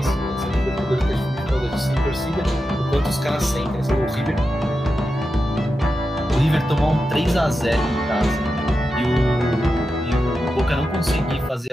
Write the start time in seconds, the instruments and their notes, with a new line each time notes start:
Already playing: harmonium D4
0.02 picked electric bass C2, clean electric guitar C3 E3, harmonium E4 G4 C5, lead electric guitar D5
0.06 clean electric guitar G3 D4 E4, kick, floor tom
0.42 floor tom
0.50 lead electric guitar E5, kick
0.77 floor tom, mid tom
0.98 picked electric bass C2, lead electric guitar G5, kick, floor tom
1.13 mid tom
1.37 floor tom
1.47 picked electric bass C2, lead electric guitar F#5, kick
1.73 mid tom
1.94 picked electric bass C2, clean electric guitar C3 E3 G3, lead electric guitar E5, kick, floor tom
1.98 clean electric guitar D4 E4
2.33 floor tom
2.44 lead electric guitar D5, kick, snare
2.69 floor tom, mid tom
2.93 picked electric bass C2, lead electric guitar E5, kick, floor tom
3.05 mid tom
3.28 floor tom, mid tom
3.41 picked electric bass C2, lead electric guitar D5, kick, snare
3.65 mid tom
3.89 picked electric bass A1, clean electric guitar A2 D3 G3 D4 E4, harmonium D4 A4, kick, floor tom
4.26 floor tom
4.38 lead electric guitar C#5, kick
4.62 floor tom, mid tom
4.85 picked electric bass A1, lead electric guitar C#5, kick, floor tom
4.98 mid tom
5.08 lead electric guitar C#5
5.19 lead electric guitar D5, floor tom
5.34 picked electric bass A1, kick
5.57 lead electric guitar E5, mid tom
5.80 picked electric bass A1, clean electric guitar A2 D3 G3 D4, harmonium B4, lead electric guitar D5, kick, floor tom
5.84 clean electric guitar E4
6.17 floor tom
6.30 lead electric guitar A4, kick, snare
6.54 floor tom, mid tom
6.78 picked electric bass A1, kick, floor tom
6.90 mid tom
7.13 floor tom, mid tom
7.25 picked electric bass B1, kick, snare
7.49 picked electric bass C#2, high tom
7.60 floor tom
7.72 picked electric bass D2, clean electric guitar D3 F#3 A3 D4 F#4, harmonium D4 F#4 A4 D5, lead electric guitar A4, kick, floor tom, crash
7.84 floor tom
7.97 clean electric guitar A3 D4 F#4
8.21 picked electric bass D2, clean electric guitar D3 F#3 A3 D4 F#4, lead electric guitar C#5, kick, snare
8.45 clean electric guitar A3 D4 F#4, lead electric guitar D5, floor tom
8.57 floor tom
8.68 clean electric guitar F#3 A3 D4 F#4, lead electric guitar E5, kick, floor tom, mid tom
8.91 clean electric guitar D3 F#3 A3 D4 F#4, lead electric guitar F#5
9.04 floor tom
9.17 picked electric bass D2, clean electric guitar F#3 A3 D4 F#4, kick
9.37 picked electric bass E2, clean electric guitar E3 B3 E4 G#4, harmonium E4 G#4 B4 E5, floor tom
9.42 clean electric guitar E2 B2
9.53 mid tom
9.63 picked electric bass E2, clean electric guitar E2 B2 E3 B3 E4, lead electric guitar E5, kick, floor tom
9.67 clean electric guitar G#4
9.76 floor tom
9.88 clean electric guitar E3 B3 E4 G#4, floor tom
10.11 clean electric guitar E2 B2 E3 B3 E4 G#4, picked electric bass E2, lead electric guitar C#5, kick
10.35 clean electric guitar B3 E4 G#4, lead electric guitar B4, floor tom
10.39 clean electric guitar E3
10.47 floor tom
10.59 clean electric guitar E3 B3 E4 G#4, kick, floor tom
10.71 floor tom
10.83 clean electric guitar E2 B2 E3 B3 E4 G#4
10.94 floor tom
11.07 clean electric guitar E3 B3 E4 G#4, picked electric bass E3, kick, snare
11.18 mid tom
11.30 picked electric bass B1, clean electric guitar E3 B3 E4 G#4, floor tom